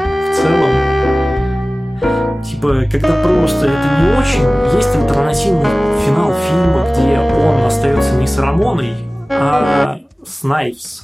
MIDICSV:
0, 0, Header, 1, 5, 480
1, 0, Start_track
1, 0, Key_signature, 5, "minor"
1, 0, Tempo, 659341
1, 33, Time_signature, 4, 2, 24, 8
1, 7176, End_track
2, 0, Start_track
2, 0, Title_t, "Grand piano"
2, 0, Program_c, 0, 0
2, 272, Note_on_c, 0, 59, 70
2, 273, Note_on_c, 0, 61, 77
2, 277, Note_on_c, 0, 64, 68
2, 285, Note_on_c, 0, 66, 66
2, 327, Note_on_c, 0, 67, 85
2, 339, Note_off_c, 0, 66, 0
2, 634, Note_off_c, 0, 59, 0
2, 635, Note_off_c, 0, 61, 0
2, 637, Note_off_c, 0, 64, 0
2, 662, Note_off_c, 0, 67, 0
2, 748, Note_on_c, 0, 59, 81
2, 752, Note_on_c, 0, 61, 72
2, 760, Note_on_c, 0, 64, 74
2, 761, Note_on_c, 0, 67, 90
2, 938, Note_off_c, 0, 59, 0
2, 940, Note_off_c, 0, 61, 0
2, 944, Note_off_c, 0, 64, 0
2, 945, Note_off_c, 0, 67, 0
2, 1469, Note_on_c, 0, 59, 85
2, 1474, Note_on_c, 0, 61, 76
2, 1479, Note_on_c, 0, 64, 80
2, 1480, Note_on_c, 0, 70, 97
2, 1659, Note_off_c, 0, 59, 0
2, 1661, Note_off_c, 0, 61, 0
2, 1663, Note_off_c, 0, 64, 0
2, 1664, Note_off_c, 0, 70, 0
2, 2428, Note_on_c, 0, 56, 66
2, 2433, Note_on_c, 0, 61, 55
2, 2438, Note_on_c, 0, 66, 55
2, 2441, Note_on_c, 0, 70, 64
2, 2618, Note_off_c, 0, 56, 0
2, 2621, Note_off_c, 0, 61, 0
2, 2623, Note_off_c, 0, 66, 0
2, 2625, Note_off_c, 0, 70, 0
2, 3150, Note_on_c, 0, 57, 66
2, 3153, Note_on_c, 0, 62, 61
2, 3157, Note_on_c, 0, 67, 64
2, 3163, Note_on_c, 0, 71, 71
2, 3339, Note_off_c, 0, 57, 0
2, 3341, Note_off_c, 0, 62, 0
2, 3343, Note_off_c, 0, 67, 0
2, 3346, Note_off_c, 0, 71, 0
2, 3631, Note_on_c, 0, 58, 58
2, 3632, Note_on_c, 0, 63, 56
2, 3639, Note_on_c, 0, 68, 53
2, 3642, Note_on_c, 0, 73, 63
2, 3933, Note_off_c, 0, 58, 0
2, 3934, Note_off_c, 0, 63, 0
2, 3937, Note_off_c, 0, 68, 0
2, 3938, Note_off_c, 0, 73, 0
2, 4110, Note_on_c, 0, 58, 76
2, 4113, Note_on_c, 0, 63, 71
2, 4119, Note_on_c, 0, 68, 70
2, 4124, Note_on_c, 0, 73, 80
2, 4797, Note_off_c, 0, 58, 0
2, 4798, Note_off_c, 0, 63, 0
2, 4801, Note_off_c, 0, 68, 0
2, 4804, Note_off_c, 0, 73, 0
2, 5068, Note_on_c, 0, 58, 67
2, 5070, Note_on_c, 0, 63, 62
2, 5074, Note_on_c, 0, 68, 57
2, 5080, Note_on_c, 0, 72, 73
2, 5258, Note_off_c, 0, 58, 0
2, 5259, Note_off_c, 0, 63, 0
2, 5261, Note_off_c, 0, 68, 0
2, 5264, Note_off_c, 0, 72, 0
2, 5307, Note_on_c, 0, 58, 61
2, 5310, Note_on_c, 0, 63, 65
2, 5315, Note_on_c, 0, 68, 59
2, 5320, Note_on_c, 0, 72, 76
2, 5611, Note_off_c, 0, 58, 0
2, 5613, Note_off_c, 0, 63, 0
2, 5615, Note_off_c, 0, 68, 0
2, 5618, Note_off_c, 0, 72, 0
2, 5791, Note_on_c, 0, 56, 83
2, 5798, Note_on_c, 0, 61, 74
2, 5801, Note_on_c, 0, 66, 80
2, 5802, Note_on_c, 0, 73, 100
2, 6477, Note_off_c, 0, 56, 0
2, 6481, Note_off_c, 0, 61, 0
2, 6482, Note_off_c, 0, 66, 0
2, 6483, Note_off_c, 0, 73, 0
2, 6989, Note_on_c, 0, 56, 69
2, 6993, Note_on_c, 0, 61, 62
2, 7001, Note_on_c, 0, 66, 64
2, 7003, Note_on_c, 0, 70, 67
2, 7176, Note_off_c, 0, 56, 0
2, 7176, Note_off_c, 0, 61, 0
2, 7176, Note_off_c, 0, 66, 0
2, 7176, Note_off_c, 0, 70, 0
2, 7176, End_track
3, 0, Start_track
3, 0, Title_t, "Tenor saxophone"
3, 0, Program_c, 1, 66
3, 0, Note_on_c, 1, 67, 108
3, 1452, Note_off_c, 1, 67, 0
3, 2211, Note_on_c, 1, 63, 113
3, 2653, Note_off_c, 1, 63, 0
3, 2673, Note_on_c, 1, 61, 103
3, 3151, Note_on_c, 1, 59, 111
3, 3162, Note_off_c, 1, 61, 0
3, 3631, Note_on_c, 1, 58, 89
3, 3642, Note_off_c, 1, 59, 0
3, 4101, Note_off_c, 1, 58, 0
3, 4106, Note_on_c, 1, 56, 95
3, 4577, Note_on_c, 1, 54, 89
3, 4588, Note_off_c, 1, 56, 0
3, 4979, Note_on_c, 1, 58, 107
3, 4990, Note_off_c, 1, 54, 0
3, 6182, Note_off_c, 1, 58, 0
3, 6771, Note_on_c, 1, 61, 83
3, 6904, Note_off_c, 1, 61, 0
3, 6931, Note_on_c, 1, 59, 85
3, 7014, Note_on_c, 1, 61, 96
3, 7025, Note_off_c, 1, 59, 0
3, 7176, Note_off_c, 1, 61, 0
3, 7176, End_track
4, 0, Start_track
4, 0, Title_t, "Upright bass"
4, 0, Program_c, 2, 32
4, 34, Note_on_c, 2, 39, 91
4, 407, Note_off_c, 2, 39, 0
4, 521, Note_on_c, 2, 37, 88
4, 973, Note_off_c, 2, 37, 0
4, 993, Note_on_c, 2, 35, 87
4, 1449, Note_off_c, 2, 35, 0
4, 1475, Note_on_c, 2, 33, 89
4, 1930, Note_off_c, 2, 33, 0
4, 1954, Note_on_c, 2, 32, 83
4, 2410, Note_off_c, 2, 32, 0
4, 2433, Note_on_c, 2, 34, 82
4, 2889, Note_off_c, 2, 34, 0
4, 2909, Note_on_c, 2, 30, 83
4, 3367, Note_off_c, 2, 30, 0
4, 3384, Note_on_c, 2, 31, 98
4, 3762, Note_off_c, 2, 31, 0
4, 3872, Note_on_c, 2, 30, 85
4, 4328, Note_off_c, 2, 30, 0
4, 4351, Note_on_c, 2, 40, 78
4, 4808, Note_off_c, 2, 40, 0
4, 4834, Note_on_c, 2, 37, 84
4, 5309, Note_on_c, 2, 32, 109
4, 5320, Note_off_c, 2, 37, 0
4, 5767, Note_off_c, 2, 32, 0
4, 5789, Note_on_c, 2, 37, 89
4, 6247, Note_off_c, 2, 37, 0
4, 6272, Note_on_c, 2, 34, 83
4, 6749, Note_off_c, 2, 34, 0
4, 6749, Note_on_c, 2, 32, 80
4, 7176, Note_off_c, 2, 32, 0
4, 7176, End_track
5, 0, Start_track
5, 0, Title_t, "Muted upright bass strokes"
5, 430, Note_on_c, 9, 29, 47
5, 503, Note_off_c, 9, 29, 0
5, 3785, Note_on_c, 9, 29, 49
5, 3857, Note_off_c, 9, 29, 0
5, 7176, End_track
0, 0, End_of_file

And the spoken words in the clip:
в целом типа, когда просто это не очень, есть альтернативный финал фильма, где он остается не с Рамоной, а с Найвс.